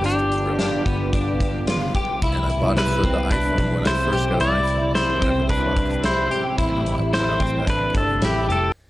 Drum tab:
HH |xxxxxxxx|xxxxxxxx|xxxxxxxx|xxxxxxxx|
SD |--o---o-|--o---o-|--o---o-|--o---o-|
BD |---ooo-o|o--ooo--|---ooo--|o--ooo--|